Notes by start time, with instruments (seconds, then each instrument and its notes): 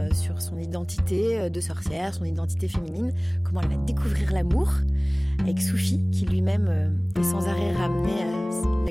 0.11 upright bass F2
0.98 upright bass F2
1.86 upright bass F2
2.74 upright bass F2
3.63 upright bass C#2
4.51 upright bass C#2
5.39 upright bass F#2
6.27 upright bass F#2
7.15 upright bass F2, steel-string acoustic guitar F3 F4 C5
7.74 upright bass C2, steel-string acoustic guitar C5
8.03 upright bass F3, steel-string acoustic guitar A3
8.33 steel-string acoustic guitar C#5
8.63 upright bass C2, steel-string acoustic guitar C5